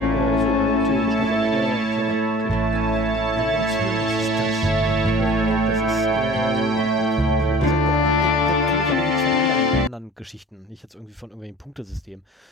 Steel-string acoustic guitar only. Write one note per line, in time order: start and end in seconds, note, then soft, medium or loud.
0.00 2.49 A2 medium
0.00 1.22 E4 medium
0.38 2.07 A3 medium
0.80 1.64 C#4 medium
1.23 2.93 E4 medium
1.65 2.72 C#4 medium
2.08 3.14 A3 medium
2.51 3.77 A2 medium
2.73 3.99 C#4 medium
2.94 3.35 E4 medium
3.14 3.57 A3 medium
3.36 4.21 E4 medium
3.57 4.43 A3 soft
3.79 5.04 A2 medium
4.00 5.25 C#4 medium
4.22 4.62 E4 medium
4.43 4.85 A3 medium
4.64 5.47 E4 medium
4.85 5.69 A3 medium
5.06 6.32 A2 medium
5.27 6.53 C#4 medium
5.48 5.90 E4 medium
5.69 6.12 A3 medium
5.91 6.75 E4 medium
6.13 6.97 A3 medium
6.33 7.70 A2 medium
6.54 7.70 C#4 medium
6.76 7.17 E4 medium
6.98 7.39 A3 medium
7.18 7.61 E4 medium
7.40 8.03 A3 medium
7.61 9.87 D3 medium
7.61 9.87 F4 medium
8.03 8.88 A3 medium
8.46 9.31 D4 medium
8.89 9.73 A3 medium
9.31 9.87 D4 medium
9.74 9.87 A3 medium